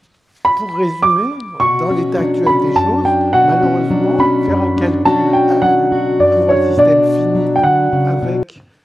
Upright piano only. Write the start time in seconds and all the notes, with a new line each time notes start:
0.45 B5
1.03 D6
1.60 C#6
2.46 B5
2.76 A5
3.05 G5
3.33 F#5
4.20 B5
5.05 A5
5.33 G5
5.62 F#5
6.20 D5
6.49 C#5
6.79 D5
7.56 G5
7.63 F#5